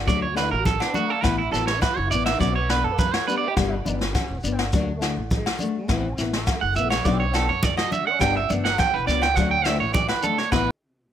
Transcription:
0.06 D2 F#3 A3 D4 D5, kick, muted conga, shekere
0.22 C#5
0.35 A3 D4 B4, snare, low agogo, shekere
0.51 A1 A#4
0.65 A4, kick, snare, muted conga, high conga, shekere
0.80 D4, snare, low agogo
0.93 A3 D4 F#4, high conga, shekere
1.10 A4
1.22 A1 E3 B3 E4 B4, kick, snare, muted conga, low agogo, shekere
1.38 E4
1.51 A1 B3 E4 A4, snare, muted conga, shekere
1.67 C#5, snare
1.82 B4, kick, snare, high conga, low agogo, shekere
1.97 F#1 C#5
2.11 A1 B3 E4 D5, shekere
2.26 E5, snare, low agogo
2.39 B1 F#3 B3 D5, muted nylon-string guitar stroke, kick, muted conga, shekere
2.56 C#5
2.69 B3 D4 B4, snare, low agogo, shekere
2.84 F#2 A4
2.99 B4, kick, muted conga, high conga, shekere
3.14 C#5, snare, low agogo
3.28 B3 D4 B4, shekere
3.38 D5
3.48 G4
3.57 G1 G3 B3 D4, muted clean electric guitar stroke, kick, snare, muted conga, low conga, low agogo, shekere
3.85 G1 B3 D4, muted conga, high conga, shekere
4.01 snare
4.15 kick, snare, high conga, low agogo, shekere
4.30 E1
4.43 G1 B3 D4, shekere
4.59 snare, low agogo
4.73 D2 F#3 A3 D4, kick, muted conga, shekere
5.01 A3 D4, snare, low agogo, shekere
5.17 A1
5.31 kick, muted conga, high conga, shekere
5.46 snare, low agogo
5.59 A3 D4, high conga, shekere
5.88 A1 E3 B3 E4, kick, snare, muted conga, low agogo, shekere
6.18 A1 B3 E4, snare, muted conga, shekere
6.33 snare
6.47 kick, snare, high conga, low agogo, shekere
6.61 F#1 F#5
6.75 A#1 B3 E4 E5, shekere
6.90 C#5, snare, low agogo
7.05 B1 F#3 B3 D4 D5, kick, muted conga, shekere
7.20 C#5
7.33 B3 D4 A4, snare, low agogo, shekere
7.49 F#2 C#5
7.63 D5, kick, snare, muted conga, high conga, shekere
7.77 D#5, snare, low agogo
7.91 D4 E5, high conga, shekere
8.07 F#5
8.19 G1 G3 B3 D4 G5, kick, snare, muted conga, low conga, low agogo, shekere
8.37 E5
8.50 G1 B3 D4, muted clean electric guitar stroke, muted conga, high conga, shekere
8.65 F#5, snare
8.78 G5, kick, snare, high conga, low agogo, shekere
8.94 E1 B4
9.07 C#2 B3 D4 D5, snare, shekere
9.22 G5, snare, low agogo
9.37 D2 F#3 A3 D4 F#5, kick, muted conga, shekere
9.51 G5
9.65 A3 D4 E5, snare, low agogo, shekere
9.80 A1 C#5
9.94 D5, kick, muted conga, high conga, shekere
10.09 B4, snare, low agogo
10.23 A3 D4 A4, high conga, shekere
10.38 C#5, snare
10.52 A1 E3 B3 E4 B4, kick, snare, low agogo, shekere

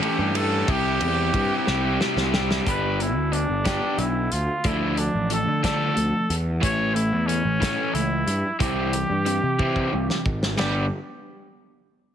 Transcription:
0.01 E3 A3 C#4 G4 A4, ride
0.19 G2
0.34 E3 A3 C#4 A4, ride
0.67 C2 G3 C4 E4 G4, kick, ride
1.00 E2 G3 C4 E4 G4, ride
1.34 G2 G3 C4 E4 G4, kick, ride
1.67 C2 G3 C4 E4 G4, snare
2.00 G3 C4 E4 G4, snare
2.16 C2, snare
2.33 G3 C4 E4 G4, snare
2.51 snare
2.66 G1 B3 D4 G4 B4, kick, closed hi-hat
3.00 B3 D4 E4, closed hi-hat
3.15 D2
3.32 B3 D4, closed hi-hat
3.49 G1
3.65 B3 D4 G4, kick, snare, closed hi-hat
3.98 B1 B3 D4 E4, closed hi-hat
4.32 D2 F4, closed hi-hat
4.64 D2 F3 A3 D4 E4, kick, closed hi-hat
4.97 F3 A3 D4, closed hi-hat
5.15 A1
5.30 F3 A3 A4, closed hi-hat
5.47 D3
5.63 F3 A3 D4 A4, kick, snare, closed hi-hat
5.96 D2 F3 A3, closed hi-hat
6.30 E2, closed hi-hat
6.61 A1 E3 A3 C#4 C#5, kick, closed hi-hat
6.94 E3 A3 E4, closed hi-hat
7.13 E2
7.26 E3 A3 C#4, closed hi-hat
7.45 A1
7.60 E3 A3 C#4, kick, snare, closed hi-hat
7.94 C#2 E3 A3 E4, closed hi-hat
8.27 G2, closed hi-hat
8.59 C2 E3 C4 E4 G4, kick, closed hi-hat
8.93 E3 C4, closed hi-hat
9.10 G2
9.26 E3 C4, closed hi-hat
9.43 C3
9.59 E3 C4 E4, kick
9.76 kick
9.92 C2 E3 C4
10.10 snare
10.26 G#1, kick
10.43 snare
10.58 G1 G3 B3 D4 G4, snare, crash

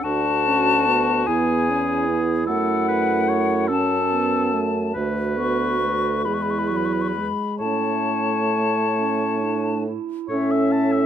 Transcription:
0.04 D2 D4 F#4 A5
0.47 C#4
0.86 B3
1.26 E2 B3 E4 G#4 G#5
1.69 C#4
2.08 B3
2.47 F#2 A3 A4 F#5
2.88 B4
3.29 C#5
3.68 C#4 A4 A5
4.11 B3
4.52 A3
4.94 D2 A3 F#4 B4
5.37 B3 C#6
5.81 A3
6.25 E2 G#3 E4 B4 B5
6.34 C#6
6.42 B5
6.50 C#6
6.59 B5
6.68 F#3 C#6
6.76 B5
6.85 C#6
6.93 B5
7.01 C#6
7.08 B5
7.16 G#3
7.59 A2 A3 C#4 C#5 A5
8.96 C#4
9.42 D4
9.87 E4
10.28 A2 C#4 A4 C#5 E5
10.51 E5
10.72 A5
10.92 E5

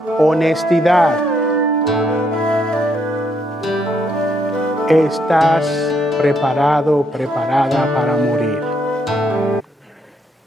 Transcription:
Already playing: B3 D4 E4
0.04 A3 A4
0.28 B4
0.50 E4 E5
0.94 D5
0.98 D4
1.05 D4
1.14 D4
1.19 D4 B4
1.27 D4
1.35 D4
1.42 D4
1.50 D4
1.81 B3 A4
1.87 A2 A3
2.07 B4
2.30 E4 E5
2.73 D4 D5
2.95 B4
3.61 G3 G4
3.65 G3
3.85 A3 A4
4.08 D4 D5
4.51 B3 B4
4.76 A3 A4
4.98 A3 A4
5.07 G4 A4
5.37 E5
5.41 D3 D4 D5
5.67 A3
5.90 D4
6.12 E4
6.36 A4
7.26 E4 E5
7.64 E5
7.71 D3 D4 D5
8.40 D4
8.62 B3 B4
9.07 A2 A3 A4
9.30 G3 G4

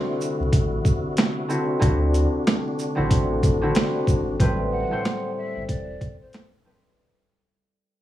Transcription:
Already playing: C3 D3 C4 E4 F#4
0.21 shaker
0.40 C2
0.53 A1, kick, closed hi-hat
0.85 kick, shaker
1.17 snare, closed hi-hat
1.48 D3 C4 E4 F#4, shaker
1.79 D2 D3 C4 D4 E4 F#4, kick, closed hi-hat
2.14 closed hi-hat, shaker
2.47 snare, closed hi-hat
2.79 shaker
2.95 A1 D3 C4 E4 F#4
3.11 kick, closed hi-hat
3.43 kick, closed hi-hat, shaker
3.61 D3 C4 E4 F#4
3.75 snare, closed hi-hat
4.07 G#1, kick, shaker
4.39 A1 A2 G3 C4 B4, kick, closed hi-hat
4.71 F#5
4.91 A2 G3 C4 C5
5.05 snare, closed hi-hat
5.38 E5
5.56 G1
5.67 E1 D5, kick, closed hi-hat
6.01 kick, closed hi-hat
6.21 C5
6.33 snare, closed hi-hat
6.64 A2 G3 C4 B4

